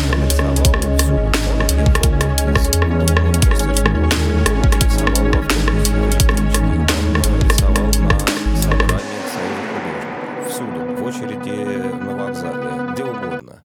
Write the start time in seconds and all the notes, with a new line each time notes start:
Already playing: C#2 C#4 G#4 C#5 D#5
0.13 cross-stick
0.30 C#2, closed hi-hat
0.39 cross-stick
0.56 closed hi-hat
0.65 C#2, kick, closed hi-hat
0.74 cross-stick
0.82 closed hi-hat
0.99 cross-stick, closed hi-hat
1.17 G#1
1.34 cross-stick, snare, closed hi-hat
1.60 cross-stick
1.69 C#2, closed hi-hat
1.86 kick
1.95 cross-stick, closed hi-hat
2.03 kick, closed hi-hat
2.21 cross-stick, closed hi-hat
2.38 closed hi-hat
2.55 kick, cross-stick
2.65 closed hi-hat
2.73 E2, closed hi-hat
2.82 cross-stick
3.08 closed hi-hat
3.17 cross-stick
3.34 closed hi-hat
3.42 G#1 G#3 D#4, kick, closed hi-hat
3.51 cross-stick
3.59 closed hi-hat
3.77 closed hi-hat
3.86 cross-stick
3.95 D#2
4.12 cross-stick, snare, closed hi-hat
4.46 G#1, cross-stick, closed hi-hat
4.64 kick
4.72 cross-stick, closed hi-hat
4.81 kick, closed hi-hat
4.98 closed hi-hat
5.07 cross-stick
5.15 closed hi-hat
5.33 kick, cross-stick
5.50 G#1, snare, closed hi-hat
5.68 cross-stick
5.85 G#1, closed hi-hat
6.12 closed hi-hat
6.20 G#1, kick, closed hi-hat
6.29 cross-stick
6.37 closed hi-hat
6.54 cross-stick, closed hi-hat
6.72 D#2
6.89 cross-stick, snare, closed hi-hat
7.15 cross-stick
7.24 G#1, closed hi-hat
7.41 kick
7.50 cross-stick, closed hi-hat
7.58 kick, closed hi-hat
7.76 cross-stick, closed hi-hat
7.93 closed hi-hat
8.10 kick, cross-stick
8.19 closed hi-hat
8.28 snare, closed hi-hat
8.37 cross-stick
8.45 G#1
8.62 closed hi-hat
8.72 cross-stick
8.80 cross-stick
8.89 cross-stick, closed hi-hat
8.97 B3 C#4 G#4 B4 D#5, downlifter
11.74 E5